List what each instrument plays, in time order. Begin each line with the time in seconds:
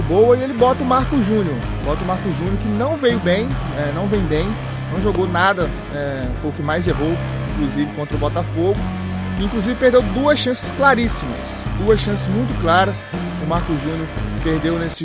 Already playing: fingered electric bass G#1, distorted electric guitar G#2
0.37 crash
0.58 fingered electric bass F1, distorted electric guitar F2, snare, crash
0.99 fingered electric bass C1, distorted electric guitar C2, kick, crash
1.13 snare
1.22 crash
1.62 fingered electric bass G#1, distorted electric guitar G#2, kick, crash
1.84 fingered electric bass C1, distorted electric guitar C2, kick, crash
2.26 crash
2.46 fingered electric bass G#1, distorted electric guitar G#2, kick, crash
2.88 crash
3.09 fingered electric bass F1, distorted electric guitar F2, snare, crash
3.50 fingered electric bass C1, distorted electric guitar C2, kick, crash
3.73 crash
4.14 fingered electric bass G#1, distorted electric guitar G#2, kick, crash
4.33 fingered electric bass C1, distorted electric guitar C2, kick, crash
4.77 crash
4.96 fingered electric bass G#1, distorted electric guitar G#2, kick, crash
5.40 crash
5.60 fingered electric bass G#1, distorted electric guitar G#2, kick, snare, crash
6.02 crash
6.14 snare
6.23 fingered electric bass F#1, distorted electric guitar F#2, kick, crash
6.64 crash
6.86 fingered electric bass C1, distorted electric guitar C2, kick, crash
7.27 crash
7.49 fingered electric bass G#1, distorted electric guitar G#2, kick, crash
7.91 crash
8.12 fingered electric bass G#1, distorted electric guitar G#2, kick, snare, crash
8.54 crash
8.66 snare
8.74 fingered electric bass F#1, distorted electric guitar F#2, kick, crash
9.17 crash
9.37 fingered electric bass C1, distorted electric guitar C2, kick, crash
9.79 crash
9.99 fingered electric bass G#1, distorted electric guitar G#2, kick, crash
10.41 crash
10.62 fingered electric bass F1, distorted electric guitar F2, snare, crash
11.03 fingered electric bass C1, distorted electric guitar C2, kick, crash
11.25 crash
11.66 fingered electric bass G#1, distorted electric guitar G#2, kick, crash
11.87 fingered electric bass C1, distorted electric guitar C2, kick, crash
12.29 crash
12.50 fingered electric bass G#1, distorted electric guitar G#2, kick, crash
12.92 crash
13.13 fingered electric bass F1, distorted electric guitar F2, snare, crash
13.54 fingered electric bass C1, distorted electric guitar C2, kick, crash
13.67 snare
13.75 crash
14.16 fingered electric bass G#1, distorted electric guitar G#2, kick, crash
14.38 fingered electric bass C1, distorted electric guitar C2, kick, crash
14.80 crash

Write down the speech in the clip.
boa. E ele bota o Marco Júnior, bota o Marco Júnior que não veio bem, é, não vem bem, não jogou nada, é, foi o que mais errou, inclusive contra o Botafogo. Inclusive perdeu duas chances claríssimas, duas chances muito claras. O Marco Júnior perdeu nesse,